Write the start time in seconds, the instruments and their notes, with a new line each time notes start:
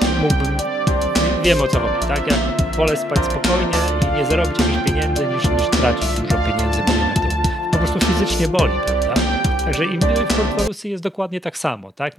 Already playing: analog synth pad D3 G3 C4 G4, grand piano C4 D4 G4 C5
0.02 analog synth bass C2, analog polysynth G5, snare, closed hi-hat
0.30 analog synth bass C2, kick, closed hi-hat
0.45 closed hi-hat
0.59 analog polysynth D5, closed hi-hat
0.87 analog synth bass C2, grand piano C4 D4 G4 C5, analog polysynth D5, kick, closed hi-hat
1.02 closed hi-hat
1.16 analog synth bass C2, grand piano C4 D4 G4 C5, snare, clap, closed hi-hat
1.44 analog synth bass A1, analog polysynth C5, open hi-hat
1.59 closed hi-hat
1.73 analog synth bass A#1, analog synth pad D3 A#3 C4 F4, grand piano D4 F4 A#4 C5, analog polysynth D5, kick, closed hi-hat
2.01 analog synth bass A#1, analog polysynth E5, closed hi-hat
2.16 closed hi-hat
2.30 analog synth bass A#1, snare, closed hi-hat
2.59 analog synth bass A#1, kick, closed hi-hat
2.73 closed hi-hat
2.88 closed hi-hat
3.16 analog synth bass A#1, grand piano D4 F4 A#4 C5, kick, closed hi-hat
3.30 closed hi-hat
3.44 analog synth bass A#1, grand piano D4 F4 A#4 C5, snare, clap, closed hi-hat
3.73 analog synth bass D2, analog synth pad F3 A3, grand piano D4 F4 A4 D5, open hi-hat
3.88 closed hi-hat
4.02 analog polysynth F5, kick, closed hi-hat
4.30 analog synth bass D2, closed hi-hat
4.45 closed hi-hat
4.59 analog synth bass D2, analog polysynth G5, snare, closed hi-hat
4.87 analog synth bass D2, kick, closed hi-hat
5.02 closed hi-hat
5.16 analog polysynth D5, closed hi-hat
5.44 analog synth bass D2, grand piano D4 F4 A4 D5, analog polysynth D5, kick, closed hi-hat
5.59 closed hi-hat
5.73 analog synth bass D2, grand piano D4 F4 A4 D5, snare, clap, closed hi-hat
6.02 analog synth bass C2, analog polysynth E5, open hi-hat
6.16 closed hi-hat
6.30 analog synth bass D2, grand piano D4 F4 A4 D5, analog polysynth F5, kick, closed hi-hat
6.59 analog synth bass D2, analog polysynth A5, closed hi-hat
6.73 closed hi-hat
6.87 analog synth bass D2, snare, closed hi-hat
7.16 analog synth bass D2, kick, closed hi-hat
7.30 closed hi-hat
7.44 kick, closed hi-hat
7.73 analog synth bass D2, grand piano D4 F4 A4 D5, kick, closed hi-hat
7.87 closed hi-hat
8.02 analog synth bass D2, grand piano D4 F4 A4 D5, snare, clap, closed hi-hat
8.30 analog synth bass A#1, open hi-hat
8.45 closed hi-hat
8.59 analog synth bass C2, analog synth pad D3 G3 C4 G4, grand piano D4 G4 C5 D5, analog polysynth D5, kick, closed hi-hat
8.88 analog synth bass C2, closed hi-hat
9.02 closed hi-hat
9.16 analog synth bass C2, analog polysynth G5, snare, closed hi-hat
9.44 analog synth bass C2, kick, closed hi-hat
9.59 closed hi-hat
9.73 analog polysynth D5, closed hi-hat
10.01 analog synth bass C2, grand piano D4 G4 C5 D5, analog polysynth D5, kick, closed hi-hat
10.16 closed hi-hat
10.30 analog synth bass C2, grand piano D4 G4 C5 E5, snare, clap, closed hi-hat
10.59 analog synth bass A1, analog polysynth C5, open hi-hat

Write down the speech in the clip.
Mógłbym wiem o co chodzi, tak? Ja wolę spać spokojnie i nie zarobić jakichś pieniędzy niż, niż tracić dużo pieniędzy, bo wiem jak to po prostu fizycznie boli, prawda? Także i, no i w portfelu jest dokładnie tak samo, tak?